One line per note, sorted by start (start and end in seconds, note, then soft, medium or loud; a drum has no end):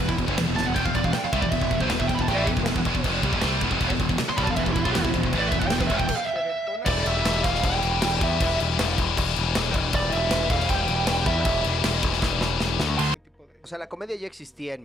0.01 0.09 E2 medium
0.01 0.10 B2 medium
0.08 0.18 E1 medium
0.08 0.16 E2 medium
0.08 0.16 B2 medium
0.08 0.14 E4 medium
0.08 kick medium
0.17 0.27 E1 medium
0.17 0.26 E2 medium
0.17 0.27 B2 medium
0.17 kick medium
0.17 crash medium
0.27 0.37 G1 medium
0.27 0.36 G2 loud
0.27 0.36 D3 loud
0.27 kick medium
0.37 0.47 E1 medium
0.37 0.45 E2 medium
0.37 0.46 B2 medium
0.37 snare loud
0.37 crash medium
0.46 0.57 E1 medium
0.46 0.54 E2 medium
0.46 0.54 B2 medium
0.55 0.67 E1 medium
0.55 0.64 E2 medium
0.55 0.64 B2 medium
0.55 0.66 A5 medium
0.55 snare medium
0.65 0.76 E1 medium
0.65 0.73 E2 medium
0.65 0.74 B2 medium
0.65 0.74 F#5 medium
0.74 0.84 E1 medium
0.74 0.83 E2 medium
0.74 0.84 B2 medium
0.74 0.85 G5 loud
0.74 kick loud
0.74 crash medium
0.85 0.94 E1 medium
0.85 0.94 E2 medium
0.85 0.94 B2 medium
0.85 0.95 F5 medium
0.85 kick medium
0.95 1.03 E1 medium
0.95 1.03 E2 medium
0.95 1.04 B2 medium
0.95 1.04 D5 medium
0.95 kick medium
0.95 crash medium
1.04 1.13 E1 medium
1.04 1.14 E2 medium
1.04 1.14 B2 medium
1.04 1.14 F5 medium
1.04 kick medium
1.13 1.24 G5 medium
1.13 muted distorted electric guitar stroke medium
1.13 muted picked electric bass stroke soft
1.13 snare loud
1.13 crash medium
1.24 1.33 F5 medium
1.24 muted picked electric bass stroke soft
1.24 muted distorted electric guitar stroke medium
1.33 1.41 C2 loud
1.33 1.42 C3 medium
1.33 1.43 G3 medium
1.33 1.43 E5 loud
1.33 kick loud
1.33 crash medium
1.41 1.51 E1 medium
1.41 1.52 E2 medium
1.41 1.52 B2 medium
1.41 1.52 D5 medium
1.41 kick medium
1.52 1.61 E1 medium
1.52 1.62 E2 medium
1.52 1.62 B2 medium
1.52 1.81 E5 loud
1.52 kick loud
1.52 crash medium
1.61 1.70 E1 medium
1.61 1.71 E2 medium
1.61 1.71 B2 medium
1.61 kick medium
1.71 1.80 E1 medium
1.71 1.82 E2 medium
1.71 1.81 B2 medium
1.71 kick medium
1.71 crash medium
1.81 1.90 B1 medium
1.81 1.91 B2 loud
1.81 1.91 F#3 loud
1.81 1.90 C5 medium
1.81 kick medium
1.90 1.99 E1 medium
1.90 1.99 E2 medium
1.90 2.00 B2 medium
1.90 2.00 B4 medium
1.90 snare loud
1.90 crash medium
1.99 2.08 E1 medium
1.99 2.10 E2 medium
1.99 2.10 B2 medium
1.99 2.09 E5 medium
1.99 kick medium
2.07 2.18 E1 medium
2.07 2.19 E2 medium
2.07 2.19 B2 medium
2.07 2.15 G5 medium
2.07 kick medium
2.07 crash medium
2.15 2.21 B5 medium
2.19 2.28 E1 medium
2.19 2.29 E2 medium
2.19 2.29 B2 medium
2.19 2.28 A5 medium
2.19 kick medium
2.28 2.46 A1 loud
2.28 2.48 A2 medium
2.28 2.48 E3 medium
2.28 2.48 A3 loud
2.28 2.38 G5 loud
2.28 kick medium
2.28 crash medium
2.38 2.44 E5 loud
2.47 2.56 E1 medium
2.47 2.58 E2 medium
2.47 2.58 B2 medium
2.47 kick medium
2.47 crash medium
2.57 2.66 E1 medium
2.57 2.67 E2 medium
2.57 2.68 B2 medium
2.57 kick medium
2.66 2.75 E1 medium
2.66 2.76 E2 medium
2.66 2.77 B2 medium
2.66 snare loud
2.66 crash medium
2.75 2.85 E1 medium
2.75 2.85 E2 medium
2.75 2.86 B2 medium
2.75 kick loud
2.85 2.94 E1 loud
2.85 2.95 E2 loud
2.85 2.95 B2 loud
2.85 kick medium
2.85 crash medium
2.95 3.04 E1 medium
2.95 3.04 E2 medium
2.95 3.05 B2 medium
2.95 kick medium
3.04 3.22 F1 loud
3.04 3.23 F2 medium
3.04 3.23 C3 loud
3.04 3.24 F3 loud
3.04 kick loud
3.04 crash medium
3.23 3.32 C2 medium
3.23 3.33 C3 medium
3.23 3.33 G3 loud
3.23 kick loud
3.23 crash medium
3.33 3.42 E1 loud
3.33 3.42 E2 medium
3.33 3.42 B2 loud
3.33 kick medium
3.42 3.61 C2 loud
3.42 3.61 C3 medium
3.42 3.62 G3 medium
3.42 3.62 C4 loud
3.42 snare loud
3.42 crash medium
3.61 3.70 E1 loud
3.61 3.71 E2 medium
3.61 3.72 B2 loud
3.61 kick loud
3.61 crash medium
3.71 3.80 F1 loud
3.71 3.80 F2 medium
3.71 3.81 C3 medium
3.71 kick medium
3.80 3.89 E1 loud
3.80 3.90 E2 medium
3.80 3.90 B2 medium
3.80 kick medium
3.80 crash medium
3.90 3.99 E1 medium
3.90 3.99 E2 medium
3.90 3.99 B2 medium
3.90 kick medium
3.99 4.09 E1 medium
3.99 4.09 E2 medium
3.99 4.09 B2 medium
3.99 kick medium
3.99 crash medium
4.09 4.19 E1 medium
4.09 4.18 E2 medium
4.09 4.20 B2 medium
4.09 kick medium
4.18 muted distorted electric guitar stroke medium
4.18 muted picked electric bass stroke soft
4.18 snare loud
4.18 crash medium
4.29 4.37 C6 loud
4.29 muted distorted electric guitar stroke medium
4.29 muted picked electric bass stroke soft
4.37 4.47 C2 loud
4.37 4.47 C3 medium
4.37 4.47 G3 loud
4.37 4.44 B5 loud
4.37 kick loud
4.37 crash medium
4.43 4.50 A5 medium
4.47 4.57 E1 medium
4.47 4.55 E2 medium
4.47 4.55 B2 medium
4.47 4.56 F5 loud
4.47 kick medium
4.56 4.66 E1 medium
4.56 4.65 E2 medium
4.56 4.65 B2 medium
4.56 4.68 B4 medium
4.56 4.63 E5 loud
4.56 kick medium
4.56 crash medium
4.66 4.75 E1 medium
4.66 4.75 E2 medium
4.66 4.75 B2 medium
4.66 4.73 G4 medium
4.66 kick medium
4.73 4.85 E1 medium
4.73 4.86 E2 medium
4.73 4.84 B2 medium
4.73 4.83 E4 medium
4.73 kick medium
4.73 crash medium
4.84 4.95 B1 loud
4.84 4.95 B2 loud
4.84 4.95 F#3 loud
4.84 4.92 F4 medium
4.84 kick medium
4.93 5.04 E1 medium
4.93 5.04 E2 medium
4.93 5.04 B2 medium
4.93 5.03 G4 medium
4.93 snare loud
4.93 crash medium
5.03 5.13 E1 medium
5.03 5.14 E2 medium
5.03 5.15 B2 medium
5.03 5.09 E4 medium
5.03 kick medium
5.14 5.23 E1 medium
5.14 5.25 E2 medium
5.14 5.25 B2 medium
5.14 kick medium
5.14 crash medium
5.23 5.33 E1 medium
5.23 5.35 E2 medium
5.23 5.34 B2 medium
5.23 kick medium
5.33 5.51 A1 loud
5.33 5.53 A2 medium
5.33 5.53 E3 loud
5.33 5.53 A3 loud
5.33 kick loud
5.33 crash medium
5.39 5.51 D5 loud
5.48 5.61 E1 medium
5.48 5.59 E5 loud
5.48 kick loud
5.48 crash medium
5.54 5.62 E2 medium
5.54 5.62 B2 medium
5.59 5.71 E1 medium
5.59 5.72 E2 medium
5.59 5.67 F#5 medium
5.59 kick medium
5.63 5.72 B2 medium
5.67 5.79 G5 loud
5.67 snare loud
5.67 crash medium
5.72 5.80 E1 medium
5.72 5.81 E2 medium
5.72 5.81 B2 medium
5.78 5.89 E1 medium
5.78 5.90 E2 medium
5.78 5.91 B2 medium
5.78 5.89 B4 medium
5.78 kick loud
5.87 5.99 E1 loud
5.87 5.98 E5 medium
5.87 kick medium
5.87 crash medium
5.91 5.99 E2 loud
5.91 5.99 B2 loud
5.97 6.09 E1 medium
5.97 6.10 E2 medium
5.97 6.10 B2 medium
5.97 6.05 G5 medium
5.97 kick medium
6.07 6.16 G5 medium
6.07 kick loud
6.07 crash loud
6.16 6.27 F5 medium
6.25 6.35 E5 medium
6.36 6.73 E5 medium
6.85 7.04 E1 loud
6.85 6.93 E3 medium
6.85 6.94 G3 medium
6.85 7.04 D5 loud
6.85 kick loud
6.85 crash loud
6.85 crash medium
6.94 7.01 E3 medium
6.94 7.02 G3 medium
7.01 7.09 E3 medium
7.01 7.10 G3 medium
7.06 7.23 E1 loud
7.06 7.16 E3 medium
7.06 7.46 E5 loud
7.06 crash medium
7.11 7.18 G3 medium
7.17 7.24 E3 medium
7.17 7.25 G3 medium
7.24 7.42 E1 medium
7.24 7.32 E3 medium
7.24 7.33 G3 medium
7.24 snare loud
7.24 crash medium
7.32 7.39 E3 medium
7.32 7.40 G3 medium
7.40 7.47 E3 medium
7.40 7.48 G3 medium
7.44 7.62 E1 medium
7.44 7.54 E3 medium
7.44 7.64 F5 loud
7.44 kick loud
7.44 snare soft
7.44 crash medium
7.48 7.55 G3 medium
7.54 7.62 E3 medium
7.54 7.63 G3 medium
7.54 snare soft
7.63 7.81 E1 loud
7.63 7.69 E3 medium
7.63 7.71 G3 medium
7.63 8.23 G5 loud
7.63 kick medium
7.63 crash medium
7.69 7.77 E3 medium
7.69 7.78 G3 medium
7.78 7.85 E3 medium
7.78 7.85 G3 medium
7.83 8.00 E1 medium
7.83 7.93 E3 medium
7.83 7.93 G3 medium
7.83 crash medium
7.94 8.00 E3 medium
7.94 8.01 G3 medium
8.01 8.20 E1 medium
8.01 8.08 E3 medium
8.01 8.09 G3 medium
8.01 snare loud
8.01 crash loud
8.09 8.15 E3 medium
8.09 8.17 G3 medium
8.16 8.23 E3 medium
8.16 8.24 G3 medium
8.21 8.38 E2 medium
8.21 8.31 E3 medium
8.21 8.32 G3 medium
8.21 8.58 E5 medium
8.21 kick loud
8.21 crash medium
8.31 8.39 E3 medium
8.31 8.40 G3 medium
8.40 8.58 E1 loud
8.40 8.47 E3 medium
8.40 8.48 G3 medium
8.40 kick loud
8.40 crash medium
8.48 8.55 E3 medium
8.48 8.56 G3 medium
8.56 8.64 E3 medium
8.56 8.64 G3 medium
8.56 crash medium
8.61 8.77 E1 medium
8.61 8.70 E3 medium
8.61 8.71 G3 medium
8.70 8.78 E3 medium
8.70 8.79 G3 medium
8.78 8.96 E1 medium
8.78 8.86 E3 medium
8.78 8.87 G3 medium
8.78 snare loud
8.78 crash medium
8.86 8.94 E3 medium
8.86 8.95 G3 medium
8.94 9.15 E1 medium
8.94 9.01 E3 medium
8.94 9.01 G3 medium
8.94 kick loud
8.98 9.09 E3 medium
8.98 9.09 G3 medium
8.98 crash medium
9.09 9.16 E3 medium
9.09 9.17 G3 medium
9.17 9.34 E1 loud
9.17 9.24 E3 medium
9.17 9.25 G3 medium
9.17 kick medium
9.17 crash loud
9.24 9.31 E3 medium
9.24 9.31 G3 medium
9.32 9.39 E3 medium
9.32 9.39 G3 medium
9.36 9.54 E1 medium
9.36 9.47 E3 medium
9.36 crash medium
9.41 9.47 G3 medium
9.47 9.54 E3 medium
9.47 9.55 G3 medium
9.55 9.73 E1 medium
9.55 9.62 E3 medium
9.55 9.63 G3 medium
9.55 snare loud
9.55 crash medium
9.62 9.69 E3 medium
9.62 9.70 G3 medium
9.69 9.76 E3 medium
9.69 9.77 G3 medium
9.74 9.91 E1 loud
9.74 9.84 E3 medium
9.74 9.85 G3 medium
9.74 kick medium
9.74 crash medium
9.85 9.93 E3 medium
9.85 9.94 G3 medium
9.93 10.11 E1 loud
9.93 10.01 E3 medium
9.93 10.01 G3 medium
9.93 10.13 D5 loud
9.93 kick loud
9.93 crash medium
10.01 10.09 E3 medium
10.01 10.09 G3 medium
10.09 10.16 E3 medium
10.09 10.18 G3 medium
10.09 crash medium
10.13 10.30 E1 loud
10.13 10.23 E3 medium
10.13 10.52 E5 loud
10.19 10.25 G3 medium
10.24 10.30 E3 medium
10.24 10.34 G3 medium
10.31 10.49 E1 medium
10.31 10.38 E3 medium
10.31 10.42 G3 medium
10.31 snare loud
10.31 crash medium
10.39 10.46 E3 medium
10.39 10.50 G3 medium
10.47 10.67 E1 loud
10.47 10.54 E3 medium
10.47 10.58 G3 medium
10.47 kick loud
10.47 crash medium
10.51 10.61 E3 medium
10.51 10.68 F5 loud
10.58 10.69 E3 medium
10.58 10.65 G3 medium
10.58 snare soft
10.65 10.73 G3 medium
10.69 10.87 E1 loud
10.69 10.76 E3 medium
10.69 11.26 G5 loud
10.69 kick loud
10.69 crash medium
10.74 10.84 E3 medium
10.74 10.81 G3 medium
10.81 10.92 E3 medium
10.81 10.89 G3 medium
10.88 11.06 E1 medium
10.88 10.97 G3 medium
10.88 crash medium
10.92 10.99 E3 medium
10.97 11.05 E3 medium
10.97 11.05 G3 medium
11.05 11.25 E1 medium
11.05 11.13 E3 medium
11.05 11.12 G3 medium
11.05 snare loud
11.05 crash medium
11.12 11.21 E3 medium
11.12 11.20 G3 medium
11.21 11.28 E3 medium
11.21 11.29 G3 medium
11.26 11.44 E2 loud
11.26 11.35 E3 medium
11.26 11.36 G3 medium
11.26 11.62 E5 medium
11.26 kick loud
11.26 crash medium
11.36 11.43 E3 medium
11.36 11.44 G3 medium
11.45 11.63 E1 loud
11.45 11.53 E3 medium
11.45 11.52 G3 medium
11.45 kick loud
11.45 crash medium
11.52 11.60 E3 medium
11.52 11.60 G3 medium
11.61 11.69 E3 medium
11.61 11.68 G3 medium
11.61 crash medium
11.65 11.82 E1 medium
11.65 11.77 G3 medium
11.70 11.75 E3 medium
11.76 11.83 E3 medium
11.76 11.85 G3 medium
11.84 12.01 E1 medium
11.84 11.92 E3 medium
11.84 11.92 G3 medium
11.84 snare loud
11.84 crash medium
11.93 12.00 E3 medium
11.93 12.00 G3 medium
12.00 12.21 E1 medium
12.00 12.08 E3 medium
12.00 12.08 G3 medium
12.00 kick loud
12.00 crash medium
12.09 12.16 E3 medium
12.09 12.17 G3 medium
12.09 snare soft
12.16 12.24 E3 medium
12.16 12.25 G3 medium
12.22 12.40 E1 medium
12.22 12.32 E3 medium
12.22 12.31 G3 medium
12.22 kick medium
12.22 snare medium
12.32 12.38 E3 medium
12.32 12.39 G3 medium
12.39 12.59 E1 medium
12.39 12.46 E3 medium
12.39 12.48 G3 medium
12.39 snare medium
12.47 12.55 E3 medium
12.47 12.56 G3 medium
12.56 12.63 E3 medium
12.56 12.63 G3 medium
12.60 12.78 E1 medium
12.60 12.71 E3 medium
12.60 12.71 G3 medium
12.60 snare loud
12.72 12.79 E3 medium
12.72 12.79 G3 medium
12.79 12.97 D2 medium
12.79 12.87 D3 medium
12.79 12.89 A3 medium
12.79 snare medium
12.87 12.95 D3 medium
12.87 12.96 A3 medium
12.96 13.14 D2 loud
12.96 13.02 D3 medium
12.96 13.03 A3 medium
12.96 13.14 C6 loud
12.96 crash medium
13.03 13.10 D3 medium
13.03 13.11 A3 medium
13.08 13.14 D3 medium
13.08 13.14 A3 medium